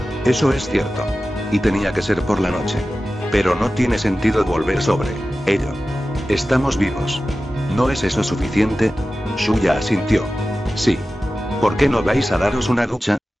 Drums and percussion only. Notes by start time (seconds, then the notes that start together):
0.11 closed hi-hat
0.24 open hi-hat
0.39 closed hi-hat
0.51 kick, snare, closed hi-hat
0.66 closed hi-hat
0.80 open hi-hat
0.94 closed hi-hat
1.07 kick, closed hi-hat
1.23 closed hi-hat
1.36 open hi-hat
1.51 closed hi-hat
1.64 kick, snare, closed hi-hat
1.79 closed hi-hat
1.92 open hi-hat
2.07 closed hi-hat
2.20 kick, closed hi-hat
2.35 closed hi-hat
2.49 open hi-hat
2.64 closed hi-hat
2.77 kick, snare, closed hi-hat
2.91 closed hi-hat
3.06 open hi-hat
3.20 closed hi-hat
3.33 kick, closed hi-hat
3.49 closed hi-hat
3.62 open hi-hat
3.78 closed hi-hat
3.90 kick, snare, closed hi-hat
4.05 closed hi-hat
4.19 open hi-hat
4.34 closed hi-hat
4.47 kick, closed hi-hat
4.62 closed hi-hat
4.75 open hi-hat
4.90 closed hi-hat
5.03 kick, snare, closed hi-hat
5.17 closed hi-hat
5.32 open hi-hat
5.46 closed hi-hat
5.59 kick, closed hi-hat
5.74 closed hi-hat
5.87 open hi-hat
6.03 closed hi-hat
6.15 kick, snare, closed hi-hat
6.30 closed hi-hat
6.44 open hi-hat
6.59 closed hi-hat
6.72 kick, closed hi-hat
6.87 closed hi-hat
7.00 open hi-hat
7.15 closed hi-hat
7.28 kick, snare, closed hi-hat
7.42 closed hi-hat
7.57 open hi-hat
7.71 closed hi-hat
7.84 kick, closed hi-hat
8.00 closed hi-hat
8.13 open hi-hat
8.29 closed hi-hat
8.41 kick, snare, closed hi-hat
8.56 closed hi-hat
8.70 open hi-hat
8.85 closed hi-hat
8.97 kick, closed hi-hat
9.13 closed hi-hat
9.26 open hi-hat
9.41 closed hi-hat
9.54 kick, snare, closed hi-hat
9.68 closed hi-hat
9.83 open hi-hat
9.96 closed hi-hat
10.09 kick, closed hi-hat
10.25 closed hi-hat
10.38 open hi-hat
10.54 closed hi-hat
10.66 kick, snare, closed hi-hat
10.81 closed hi-hat
10.94 open hi-hat
11.09 closed hi-hat
11.22 kick, closed hi-hat
11.38 closed hi-hat
11.51 open hi-hat
11.66 closed hi-hat
11.78 kick, snare, closed hi-hat
11.92 closed hi-hat
12.07 open hi-hat
12.21 closed hi-hat
12.34 kick, closed hi-hat
12.49 closed hi-hat
12.62 open hi-hat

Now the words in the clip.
Eso es cierto. Y tenía que ser por la noche. Pero no tiene sentido volver sobre ello. Estamos vivos. ¿No es eso suficiente? Shuya asintió. Sí. ¿Por qué no vais a daros una ducha?